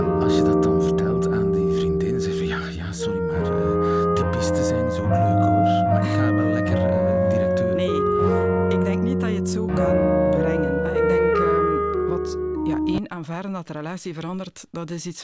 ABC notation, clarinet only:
X:1
M:4/4
L:1/16
Q:1/4=74
K:Ebdor
V:1 name="Clarinet"
=G12 z2 B2 | A4 c4 f4 e4 | d6 A2 B4 z4 | d3 _c3 B2 A3 G3 E2 |]